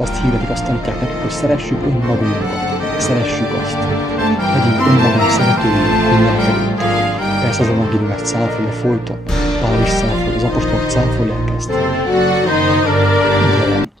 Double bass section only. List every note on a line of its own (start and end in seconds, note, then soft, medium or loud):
0.00 0.05 A#1 medium
0.10 0.15 A#1 medium
0.20 0.25 A#1 medium
0.31 0.35 A#1 medium
0.41 0.45 A#1 medium
0.51 0.55 A#1 medium
0.61 0.66 A#1 medium
0.72 0.76 A#1 medium
0.82 0.86 A#1 medium
0.92 0.96 A#1 medium
1.02 1.06 A#1 medium
1.13 1.17 A#1 medium
1.23 1.27 A#1 medium
1.34 1.37 A#1 medium
1.43 1.47 A#1 medium
1.52 1.56 A#1 medium
1.63 1.66 A#1 medium
1.72 1.76 A#1 loud
1.82 1.86 A#1 medium
1.92 1.96 A#1 medium
2.02 2.06 F#1 medium
2.11 2.15 F#1 medium
2.21 2.25 F#1 medium
2.31 2.35 F#1 medium
2.41 2.45 F#1 medium
2.50 2.54 F#1 medium
2.60 2.64 F#1 loud
2.70 2.74 F#1 medium
2.80 2.84 F#1 medium
2.89 2.93 F#1 loud
2.99 3.04 F#1 medium
3.09 3.13 F#1 medium
3.19 3.23 G1 loud
3.29 3.33 G1 medium
3.39 3.43 G1 medium
3.49 3.53 G1 loud
3.58 3.63 G1 medium
3.69 3.73 G1 medium
3.78 3.82 G1 loud
3.88 3.92 G1 medium
3.98 4.02 G1 medium
4.08 4.12 G1 loud
4.17 4.22 G1 medium
4.27 4.32 G1 medium
4.37 5.53 G1 loud
5.58 6.78 A1 loud
6.79 7.16 G#1 medium
7.19 7.60 G1 medium
7.60 8.02 F1 medium
8.03 9.07 A#1 medium
9.29 9.65 A#1 medium
9.69 10.05 A#1 medium
10.10 10.45 A#1 medium
10.49 10.85 A#1 medium
10.89 11.24 A#1 medium
11.29 11.64 A#1 medium
11.68 12.03 F#1 loud
12.08 12.43 F#1 loud
12.48 12.82 F#1 loud
12.87 13.21 G1 loud
13.26 13.60 G1 loud
13.65 13.85 G1 loud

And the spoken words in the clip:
azt hirdetik, azt tanítják nekünk, hogy szeressük önmagunkat, szeressük azt. Legyünk önmagunk szeretői mindenek előtt. Persze az evangélium ezt cáfolja folyton, Pál is cáfolja, az apostolok cáfolják ezt. De,